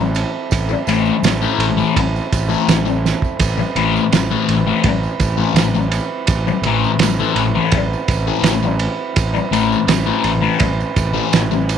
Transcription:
0.00 0.23 A1 medium
0.00 11.78 C4 medium
0.00 11.78 E4 medium
0.00 3.39 A4 medium
0.00 11.78 E5 medium
0.15 ride medium
0.15 tambourine medium
0.51 0.74 A1 medium
0.51 kick loud
0.51 ride medium
0.51 tambourine medium
0.68 muted distorted electric guitar stroke soft
0.68 tambourine soft
0.87 1.09 A1 medium
0.87 1.11 A2 medium
0.87 1.11 E3 medium
0.87 1.12 A3 medium
0.87 ride medium
0.87 tambourine medium
1.05 tambourine soft
1.23 1.45 A1 medium
1.23 muted distorted electric guitar stroke soft
1.23 snare medium
1.23 ride medium
1.23 tambourine medium
1.41 1.66 A2 medium
1.41 1.66 E3 medium
1.41 1.65 A3 medium
1.41 tambourine soft
1.58 1.81 A1 medium
1.58 ride medium
1.58 tambourine soft
1.77 1.94 A2 medium
1.77 1.95 E3 medium
1.77 1.95 A3 medium
1.77 tambourine soft
1.95 2.18 A1 medium
1.95 muted distorted electric guitar stroke soft
1.95 kick loud
1.95 ride medium
1.95 tambourine soft
2.16 tambourine soft
2.32 2.54 A1 medium
2.32 kick medium
2.32 ride medium
2.32 tambourine medium
2.49 2.74 A2 medium
2.49 2.74 E3 medium
2.49 2.73 A3 medium
2.49 tambourine soft
2.68 3.12 A1 medium
2.68 snare loud
2.68 ride medium
2.68 tambourine medium
2.85 muted distorted electric guitar stroke soft
2.85 tambourine soft
3.05 snare medium
3.05 tambourine medium
3.22 kick medium
3.22 tambourine soft
3.39 3.61 A1 medium
3.39 11.78 B4 medium
3.39 kick loud
3.39 ride medium
3.39 tambourine medium
3.57 muted distorted electric guitar stroke soft
3.57 tambourine soft
3.75 3.97 A1 medium
3.75 4.00 A2 medium
3.75 4.00 E3 medium
3.75 4.00 A3 medium
3.75 ride medium
3.96 tambourine soft
4.12 4.34 A1 medium
4.12 muted distorted electric guitar stroke soft
4.12 snare loud
4.12 ride medium
4.12 tambourine medium
4.31 4.55 A2 medium
4.31 4.54 E3 medium
4.31 4.54 A3 medium
4.48 4.70 A1 medium
4.48 ride medium
4.48 tambourine soft
4.67 4.84 A2 medium
4.67 4.84 E3 loud
4.67 4.85 A3 medium
4.84 5.06 A1 medium
4.84 muted distorted electric guitar stroke soft
4.84 kick medium
4.84 ride medium
4.84 tambourine soft
5.03 tambourine soft
5.19 5.42 A1 medium
5.19 kick medium
5.19 ride medium
5.19 tambourine medium
5.37 5.62 A2 medium
5.37 5.62 E3 medium
5.37 5.61 A3 medium
5.54 5.98 A1 medium
5.54 snare medium
5.54 ride medium
5.54 tambourine medium
5.74 muted distorted electric guitar stroke soft
5.74 tambourine soft
5.92 ride medium
5.92 tambourine medium
6.27 6.50 A1 medium
6.27 kick loud
6.27 ride medium
6.27 tambourine medium
6.47 muted distorted electric guitar stroke soft
6.47 tambourine soft
6.62 6.84 A1 medium
6.62 ride medium
6.66 6.88 A2 medium
6.66 6.89 E3 medium
6.66 6.89 A3 medium
6.84 tambourine soft
6.99 7.21 A1 medium
6.99 muted distorted electric guitar stroke soft
6.99 snare loud
6.99 ride medium
6.99 tambourine medium
7.20 7.43 A2 medium
7.20 7.43 E3 medium
7.20 7.42 A3 medium
7.35 7.57 A1 medium
7.35 ride medium
7.35 tambourine soft
7.55 7.73 A2 medium
7.55 7.73 E3 medium
7.55 7.73 A3 loud
7.72 7.94 A1 loud
7.72 muted distorted electric guitar stroke soft
7.72 kick loud
7.72 ride medium
7.72 tambourine soft
7.93 tambourine soft
8.08 8.30 A1 medium
8.08 kick medium
8.08 ride medium
8.08 tambourine medium
8.27 8.51 A2 medium
8.27 8.51 E3 medium
8.27 8.50 A3 medium
8.42 8.86 A1 medium
8.42 snare medium
8.42 ride medium
8.42 tambourine medium
8.63 muted distorted electric guitar stroke soft
8.63 tambourine soft
8.79 ride medium
9.16 9.38 A1 medium
9.16 kick loud
9.16 ride medium
9.16 tambourine medium
9.34 muted distorted electric guitar stroke soft
9.34 tambourine soft
9.51 9.73 A1 medium
9.51 9.75 A2 medium
9.51 9.76 E3 medium
9.51 9.76 A3 medium
9.51 ride medium
9.51 tambourine medium
9.72 tambourine soft
9.87 10.09 A1 medium
9.87 muted distorted electric guitar stroke soft
9.87 snare loud
9.87 ride medium
9.87 tambourine medium
10.06 10.30 A2 medium
10.06 10.30 E3 medium
10.06 10.30 A3 medium
10.24 10.46 A1 loud
10.24 ride medium
10.24 tambourine soft
10.41 10.58 A2 medium
10.41 10.59 E3 medium
10.41 10.59 A3 loud
10.59 10.82 A1 loud
10.59 muted distorted electric guitar stroke soft
10.59 kick loud
10.59 ride medium
10.59 tambourine soft
10.80 tambourine soft
10.96 11.18 A1 medium
10.96 kick medium
10.96 ride medium
10.96 tambourine medium
11.14 11.38 A2 medium
11.14 11.38 E3 medium
11.14 11.38 A3 medium
11.33 11.77 A1 medium
11.33 snare loud
11.33 ride medium
11.33 tambourine medium
11.51 muted distorted electric guitar stroke medium
11.51 tambourine soft
11.69 ride medium
11.69 tambourine medium

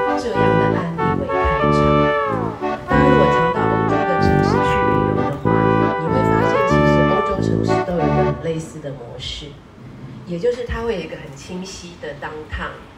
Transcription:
0.00 0.16 G4 medium
0.00 0.18 B4 medium
0.06 0.19 B3 medium
0.06 0.19 D4 medium
0.06 0.19 G4 medium
0.35 0.76 A1 medium
0.35 0.70 G4 medium
0.35 0.70 B4 loud
0.69 0.82 A3 medium
0.69 0.82 D4 medium
0.69 0.82 E4 medium
0.98 1.21 F#1 medium
0.98 1.14 F#4 medium
0.98 1.13 A4 medium
1.29 1.46 A3 medium
1.29 1.46 C#4 medium
1.29 1.46 F#4 medium
1.29 1.58 A4 medium
1.29 1.59 C#5 medium
1.59 2.04 D2 loud
1.59 2.56 A4 medium
1.59 2.55 D5 loud
1.97 2.10 A3 medium
1.97 2.10 D4 medium
1.97 2.10 F#4 medium
2.27 2.49 A1 medium
2.61 2.74 A3 medium
2.61 2.74 D4 medium
2.61 2.74 F#4 medium
2.89 3.32 D2 loud
2.89 3.50 F#4 loud
2.89 3.52 B4 loud
3.26 3.39 A3 medium
3.26 3.39 D4 medium
3.26 3.39 F#4 medium
3.54 3.97 A1 medium
3.54 3.91 F#4 medium
3.54 3.90 A4 medium
3.88 4.02 A3 medium
3.88 4.55 D4 medium
3.88 4.02 D4 medium
3.88 4.03 F#4 medium
3.88 4.56 G4 medium
4.18 4.59 G1 loud
4.52 4.65 B3 medium
4.52 4.65 D4 medium
4.52 4.66 G4 medium
4.52 5.15 G4 medium
4.52 5.16 B4 medium
4.81 5.22 G#1 medium
5.15 5.28 B3 medium
5.15 5.28 D4 medium
5.15 5.28 G4 medium
5.44 5.85 A1 loud
5.44 6.00 G4 medium
5.44 6.02 B4 loud
5.78 5.91 A3 medium
5.78 5.92 D4 medium
5.78 5.92 E4 medium
6.00 6.10 G4 soft
6.00 6.09 B4 medium
6.07 6.49 A1 medium
6.07 6.42 E4 medium
6.07 6.42 A4 medium
6.40 6.54 A3 medium
6.40 6.54 C#4 medium
6.40 6.54 E4 medium
6.40 6.56 G4 medium
6.40 6.57 B4 loud
6.55 6.69 A4 medium
6.55 6.72 C#5 loud
6.69 7.12 D2 loud
6.69 7.34 A4 medium
6.69 7.35 D5 loud
7.05 7.18 A3 medium
7.05 7.18 D4 medium
7.05 7.19 F#4 medium
7.34 7.76 A1 medium
7.67 7.82 A3 medium
7.67 7.82 D4 medium
7.67 7.82 F#4 medium
7.98 8.30 D2 medium
7.98 8.30 A3 medium
7.98 8.29 D4 medium
7.98 8.30 F#4 medium

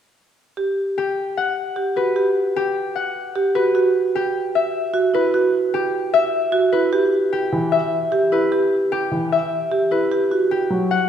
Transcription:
0.57 0.83 G4 medium
0.98 2.55 G4 medium
1.37 2.94 F#5 soft
1.76 2.02 G4 medium
1.96 2.22 F#4 medium
1.96 3.54 B4 medium
2.16 2.42 G4 medium
2.56 4.14 G4 medium
2.96 6.86 F#5 medium
3.35 3.61 G4 medium
3.55 3.74 F#4 medium
3.55 5.13 B4 medium
3.75 4.01 F#4 medium
4.15 5.73 G4 medium
4.55 6.12 E5 medium
4.94 5.20 F#4 medium
5.14 5.40 E4 medium
5.14 6.71 B4 medium
5.34 5.60 F#4 medium
5.74 7.31 G4 medium
6.14 7.71 E5 medium
6.52 6.79 F#4 medium
6.72 6.99 E4 medium
6.72 8.31 B4 medium
6.93 7.19 G4 medium
7.33 8.91 G4 medium
7.52 7.78 E3 medium
7.72 9.31 E5 medium
8.12 8.38 G4 medium
8.32 8.58 E4 medium
8.32 9.90 B4 medium
8.52 8.78 G4 medium
8.92 10.50 G4 medium
9.11 9.37 E3 medium
9.32 11.09 E5 medium
9.71 9.97 G4 medium
9.91 10.17 E4 medium
9.91 11.09 B4 soft
10.12 10.37 G4 medium
10.31 10.57 F#4 medium
10.51 11.09 G4 medium
10.70 10.96 F#3 medium
10.91 11.09 F#5 medium

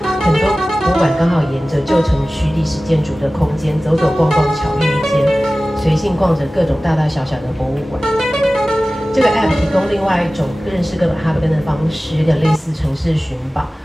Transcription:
0.00 4.77 C#2 medium
0.00 4.76 G#2 medium
0.00 0.18 F#4 medium
0.20 0.34 G#4 medium
0.34 0.46 A4 medium
0.46 0.57 G#4 medium
0.57 0.68 F#4 medium
0.69 0.80 G#4 medium
0.80 0.94 F#4 medium
0.94 1.83 E4 medium
1.88 3.16 D#4 medium
3.98 4.30 F#4 medium
4.31 4.81 G#4 medium
4.78 11.97 C#2 medium
4.78 11.96 G#2 medium
4.78 5.02 B4 medium
5.03 5.26 C#5 medium
5.27 5.43 A4 medium
5.44 6.91 G#4 medium
8.03 8.19 A4 medium
8.19 8.32 B4 medium
8.33 8.43 C#5 medium
8.43 8.54 B4 medium
8.55 8.67 G#4 medium
8.68 9.21 A4 medium
9.21 9.41 G#4 medium
9.42 9.49 D#4 medium
9.51 11.37 C#4 medium
11.98 12.56 C#2 medium
11.98 12.56 G#2 medium
12.45 12.56 G#4 medium

